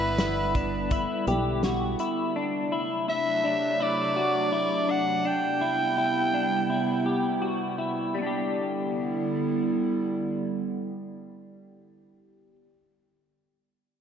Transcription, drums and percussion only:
0.18 snare loud
0.18 closed hi-hat medium
0.55 kick medium
0.55 closed hi-hat soft
0.91 kick medium
0.91 closed hi-hat medium
1.27 closed hi-hat soft
1.63 snare medium
1.63 closed hi-hat medium
1.99 closed hi-hat soft

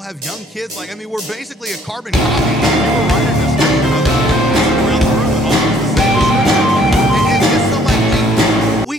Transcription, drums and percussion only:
0.22 closed hi-hat soft
0.70 closed hi-hat soft
1.18 closed hi-hat medium
1.66 closed hi-hat soft
2.13 kick medium
2.13 open hi-hat medium
2.37 kick medium
2.37 open hi-hat soft
2.62 snare medium
2.62 open hi-hat medium
2.86 open hi-hat soft
3.10 kick loud
3.10 open hi-hat medium
3.34 open hi-hat soft
3.58 snare medium
3.58 open hi-hat medium
3.82 open hi-hat soft
4.05 kick medium
4.05 open hi-hat medium
4.29 kick medium
4.29 open hi-hat soft
4.53 snare medium
4.53 open hi-hat medium
4.78 open hi-hat soft
5.01 kick loud
5.01 open hi-hat medium
5.26 open hi-hat soft
5.49 snare medium
5.49 open hi-hat medium
5.74 open hi-hat soft
5.97 kick medium
5.97 open hi-hat medium
6.21 kick medium
6.21 open hi-hat soft
6.45 snare medium
6.45 open hi-hat medium
6.69 open hi-hat soft
6.93 kick loud
6.93 open hi-hat medium
7.16 open hi-hat soft
7.40 snare medium
7.40 open hi-hat medium
7.64 open hi-hat soft
7.88 kick medium
7.88 open hi-hat medium
8.12 kick medium
8.12 open hi-hat soft
8.36 snare medium
8.36 open hi-hat medium
8.61 open hi-hat soft

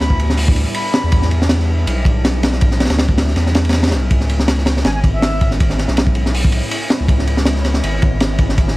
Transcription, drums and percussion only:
0.01 snare loud
0.10 kick medium
0.20 ride medium
0.30 snare medium
0.37 open hi-hat medium
0.48 kick loud
0.56 ride medium
0.74 ride medium
0.94 snare loud
0.94 ride medium
1.12 kick loud
1.12 ride medium
1.22 snare soft
1.31 ride medium
1.42 snare medium
1.49 snare loud
1.49 ride medium
1.60 snare soft
1.87 ride medium
2.05 kick loud
2.05 ride medium
2.25 snare loud
2.25 ride medium
2.43 snare loud
2.43 ride medium
2.52 snare soft
2.61 kick loud
2.61 ride medium
2.71 snare soft
2.80 snare medium
2.80 ride medium
2.85 snare medium
2.85 ride medium
2.90 snare loud
2.90 ride medium
2.99 snare loud
2.99 ride medium
3.09 kick loud
3.18 snare loud
3.18 ride medium
3.28 snare soft
3.36 snare soft
3.36 ride medium
3.46 snare soft
3.55 snare loud
3.55 ride medium
3.65 ride medium
3.69 snare medium
3.69 ride medium
3.73 snare loud
3.73 ride medium
3.83 snare medium
3.83 ride medium
3.88 snare medium
3.88 ride medium
3.91 snare loud
3.91 ride medium
4.11 kick loud
4.11 ride medium
4.20 snare soft
4.30 ride medium
4.40 snare medium
4.48 snare loud
4.48 ride medium
4.58 snare soft
4.66 snare loud
4.66 ride medium
4.77 snare medium
4.85 snare loud
4.85 ride medium
5.04 kick loud
5.04 ride medium
5.22 snare loud
5.22 ride medium
5.41 kick loud
5.41 ride medium
5.51 snare soft
5.60 kick loud
5.60 ride medium
5.70 snare soft
5.78 snare soft
5.78 ride medium
5.88 snare soft
5.97 snare loud
5.97 ride medium
6.07 kick medium
6.15 ride medium
6.26 snare medium
6.34 open hi-hat medium
6.45 kick medium
6.52 ride medium
6.71 ride medium
6.90 snare loud
6.90 ride medium
7.08 kick loud
7.08 ride medium
7.19 snare soft
7.27 ride medium
7.37 snare medium
7.45 snare loud
7.45 ride loud
7.56 snare soft
7.65 snare soft
7.65 ride medium
7.74 snare medium
7.84 ride medium
8.02 kick medium
8.02 ride medium
8.20 snare loud
8.20 ride medium
8.38 kick medium
8.38 ride medium
8.49 snare soft
8.58 kick loud
8.58 ride medium
8.68 snare medium

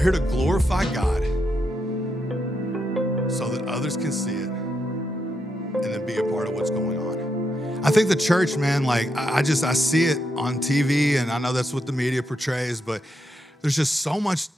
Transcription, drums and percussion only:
0.39 closed hi-hat medium
0.60 kick medium
0.60 closed hi-hat medium
0.81 snare loud
0.81 closed hi-hat medium
1.03 kick medium
1.03 closed hi-hat medium
1.24 closed hi-hat medium

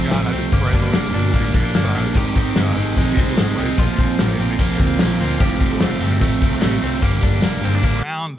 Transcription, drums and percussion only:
0.11 snare medium
0.11 closed hi-hat medium
0.32 closed hi-hat medium
0.52 kick loud
0.52 closed hi-hat medium
0.73 kick medium
0.73 closed hi-hat medium
0.94 snare loud
0.94 closed hi-hat medium
1.13 closed hi-hat medium
1.34 kick medium
1.34 closed hi-hat medium
1.54 kick medium
1.54 closed hi-hat medium
1.74 snare loud
1.74 closed hi-hat medium
1.95 closed hi-hat medium
2.15 kick loud
2.15 closed hi-hat medium
2.36 kick medium
2.36 closed hi-hat medium
2.56 snare medium
2.56 closed hi-hat medium
2.77 closed hi-hat medium
2.96 kick medium
2.96 closed hi-hat medium
3.17 kick medium
3.17 closed hi-hat medium
3.37 snare medium
3.37 closed hi-hat medium
3.58 closed hi-hat medium
3.78 kick loud
3.78 closed hi-hat medium
3.98 kick medium
3.98 closed hi-hat medium
4.19 snare loud
4.19 closed hi-hat medium
4.39 closed hi-hat medium
4.59 kick medium
4.59 closed hi-hat medium
4.79 kick medium
4.79 closed hi-hat medium
4.99 snare medium
4.99 closed hi-hat medium
5.20 closed hi-hat medium
5.40 kick loud
5.40 closed hi-hat medium
5.60 kick medium
5.60 closed hi-hat medium
5.81 snare medium
5.81 closed hi-hat medium
6.01 closed hi-hat medium
6.21 kick medium
6.21 closed hi-hat medium
6.42 kick medium
6.42 closed hi-hat medium
6.61 snare loud
6.61 closed hi-hat medium
6.82 closed hi-hat medium
7.02 kick medium
7.02 closed hi-hat medium
7.22 kick medium
7.22 closed hi-hat medium
7.42 snare medium
7.42 closed hi-hat medium
7.63 closed hi-hat medium
7.83 kick medium
7.83 closed hi-hat medium

